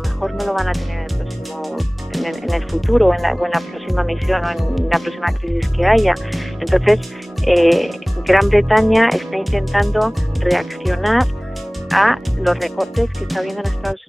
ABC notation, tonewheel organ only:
X:1
M:4/4
L:1/16
Q:"Swing 16ths" 1/4=86
K:D#phr
V:1 name="Tonewheel organ"
[F,A,CDA]8- [F,A,CDA]2 z [F,A,CDA]3 [F,A,CDA]2 | [F,A,^B,DG]2 [F,A,B,DG]2 [F,A,B,DG]4 [F,A,B,DG]6 z2 | [F,B,DEG]8- [F,B,DEG]2 z [F,B,DEG]3 [F,B,DEG]2 | [E,B,CDG]2 [E,B,CDG]2 [E,B,CDG]4 [E,B,CDG]6 [F,A,CDA] z |
[F,A,CDA]8- [F,A,CDA]2 z [F,A,CDA]3 [F,A,CDA]2 |]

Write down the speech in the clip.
mejor no lo van a tener en el próximo, en el, futuro, en, la, o en la próxima misión o en la próxima crisis que haya. Entonces, eh, Gran Bretaña está intentando reaccionar a los recortes que está habiendo en Estados